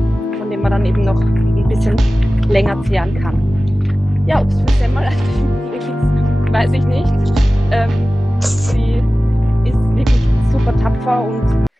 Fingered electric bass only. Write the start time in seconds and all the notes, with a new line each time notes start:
Already playing: A1
0.63 A1
1.65 A1
1.98 A1
2.65 C2
2.85 A1
2.99 G1
3.33 G1
4.34 G1
4.68 G1
5.35 G1
6.02 G1
7.04 G1
7.37 G1
8.72 A1
9.73 A1
10.07 A1
10.75 A1
11.42 A1